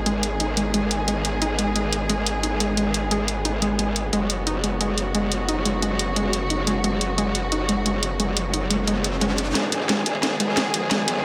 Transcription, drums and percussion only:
0.06 closed hi-hat
0.23 closed hi-hat
0.40 closed hi-hat
0.57 closed hi-hat
0.74 closed hi-hat
0.91 closed hi-hat
1.08 closed hi-hat
1.25 closed hi-hat
1.42 closed hi-hat
1.59 closed hi-hat
1.76 closed hi-hat
1.93 closed hi-hat
2.09 closed hi-hat
2.26 closed hi-hat
2.43 closed hi-hat
2.60 closed hi-hat
2.77 closed hi-hat
2.94 closed hi-hat
3.11 closed hi-hat
3.28 closed hi-hat
3.45 closed hi-hat
3.62 closed hi-hat
3.79 closed hi-hat
3.96 closed hi-hat
4.13 closed hi-hat
4.30 closed hi-hat
4.47 closed hi-hat
4.64 closed hi-hat
4.81 closed hi-hat
4.98 closed hi-hat
5.15 closed hi-hat
5.32 closed hi-hat
5.49 closed hi-hat
5.65 closed hi-hat
5.82 closed hi-hat
5.99 closed hi-hat
6.16 closed hi-hat
6.33 closed hi-hat
6.50 closed hi-hat
6.67 closed hi-hat
6.84 closed hi-hat
7.01 closed hi-hat
7.18 closed hi-hat
7.35 closed hi-hat
7.52 closed hi-hat
7.69 closed hi-hat
7.86 closed hi-hat
8.03 closed hi-hat
8.20 closed hi-hat
8.37 closed hi-hat
8.54 closed hi-hat
8.71 closed hi-hat
8.87 closed hi-hat
9.04 closed hi-hat
9.21 closed hi-hat
9.38 closed hi-hat
9.55 snare, closed hi-hat, ride
9.63 ride
9.72 closed hi-hat, ride
9.80 snare
9.89 snare, closed hi-hat, ride
9.98 snare
10.06 closed hi-hat, ride
10.15 ride
10.23 snare, closed hi-hat, ride
10.32 snare
10.40 closed hi-hat, ride
10.49 snare
10.57 snare, closed hi-hat, ride
10.66 snare
10.74 snare, closed hi-hat, ride
10.91 snare, closed hi-hat, ride
11.08 snare, closed hi-hat, ride
11.17 snare

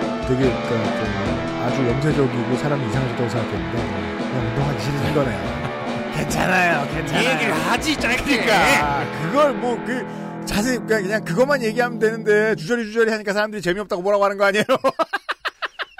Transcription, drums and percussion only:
0.01 snare, ride
0.22 kick, ride
0.43 kick, snare, ride
0.64 ride
0.84 snare, ride
1.05 kick, ride
1.25 kick, snare, ride
1.47 ride
1.68 snare, ride
1.89 kick, ride
2.11 kick, snare, open hi-hat
2.52 snare, open hi-hat
2.93 kick, snare, open hi-hat
3.35 snare, open hi-hat
3.57 kick
3.77 kick, snare, open hi-hat
4.19 snare, open hi-hat
4.40 kick
4.61 kick, snare, open hi-hat
5.03 snare, open hi-hat
5.24 kick
5.44 kick, snare, open hi-hat
5.87 snare, open hi-hat
6.29 kick, snare, open hi-hat
6.71 snare, open hi-hat
6.93 kick
7.14 snare, open hi-hat
7.56 snare, open hi-hat
7.78 kick
7.98 kick, snare, open hi-hat
8.39 snare, open hi-hat
8.61 kick
8.82 kick, crash

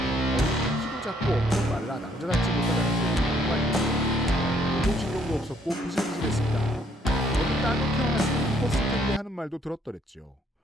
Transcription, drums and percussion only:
0.39 kick, crash
1.50 snare, open hi-hat
2.34 kick
2.62 open hi-hat
3.17 kick
3.73 snare, open hi-hat
4.28 kick
4.84 kick, open hi-hat
5.69 snare
5.96 snare, open hi-hat
7.07 kick, open hi-hat
7.35 kick
8.18 snare, open hi-hat
8.74 kick

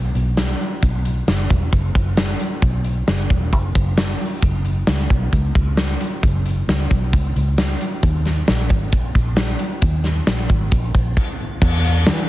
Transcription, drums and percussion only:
0.15 closed hi-hat
0.37 snare, closed hi-hat
0.60 closed hi-hat
0.83 kick, closed hi-hat
1.05 closed hi-hat
1.28 snare, closed hi-hat
1.50 kick, closed hi-hat
1.73 kick, closed hi-hat
1.95 kick, closed hi-hat
2.17 snare, closed hi-hat
2.39 closed hi-hat
2.62 kick, closed hi-hat
2.85 closed hi-hat
3.08 snare, closed hi-hat
3.30 kick, closed hi-hat
3.53 kick, closed hi-hat
3.75 kick, closed hi-hat
3.97 snare, closed hi-hat
4.20 open hi-hat
4.43 kick, closed hi-hat
4.65 closed hi-hat
4.87 snare, closed hi-hat
5.10 kick, closed hi-hat
5.33 kick, closed hi-hat
5.55 kick, closed hi-hat
5.77 snare, closed hi-hat
6.01 closed hi-hat
6.23 kick, closed hi-hat
6.46 closed hi-hat
6.69 snare, closed hi-hat
6.91 kick, closed hi-hat
7.13 kick, closed hi-hat
7.36 closed hi-hat
7.58 snare, closed hi-hat
7.81 closed hi-hat
8.03 kick, closed hi-hat
8.25 snare, closed hi-hat
8.48 snare, closed hi-hat
8.69 kick, closed hi-hat
8.92 kick, closed hi-hat
9.15 kick, closed hi-hat
9.36 snare, closed hi-hat
9.59 closed hi-hat
9.82 kick, closed hi-hat
10.04 snare, closed hi-hat
10.27 snare, closed hi-hat
10.49 kick, closed hi-hat
10.71 kick, closed hi-hat
10.95 kick, closed hi-hat
11.17 kick, crash
11.61 kick, crash
11.83 hi-hat pedal, open hi-hat
12.06 snare, hi-hat pedal, open hi-hat

